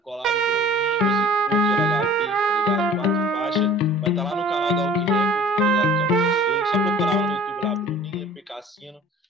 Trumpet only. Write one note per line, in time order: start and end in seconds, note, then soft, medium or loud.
0.25 1.02 A#4 loud
1.01 1.49 G#4 loud
1.50 2.02 G#4 medium
2.01 2.26 A#4 loud
2.27 2.75 G#4 loud
2.78 2.89 F4 medium
3.02 3.75 D#4 medium
4.32 5.03 F4 medium
5.09 5.56 G#4 medium
5.60 6.06 C5 loud
6.10 6.63 A#4 loud
6.61 6.99 G#4 medium
7.00 7.97 G#4 medium